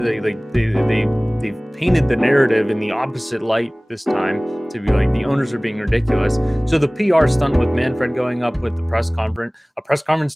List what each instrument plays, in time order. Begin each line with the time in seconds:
Already playing: upright piano D3 A3 B3 C#4 F#4
0.54 upright bass A1
0.74 upright piano D3 A3 B3 C#4 F#4
1.85 upright bass B1, upright piano D3 A3 B3 C#4 F#4
2.19 upright piano E3 G#3 B3 D4 F#4
4.06 upright piano E3 G#3 B3 D4 F#4
4.86 upright bass B1, upright piano D3 A3 B3 C#4 F#4
5.87 upright bass A1
6.08 upright piano D3 A3 B3 C#4 F#4
7.19 upright bass B1, upright piano D3 A3 B3 C#4 F#4
7.52 upright bass E2, upright piano E3 G#3 B3 D4 F#4
8.54 upright bass E2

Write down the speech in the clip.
They like they they they've painted the narrative in the opposite light this time to be like the owners are being ridiculous. So the pr stunt with manfred going up with the press conference a press conference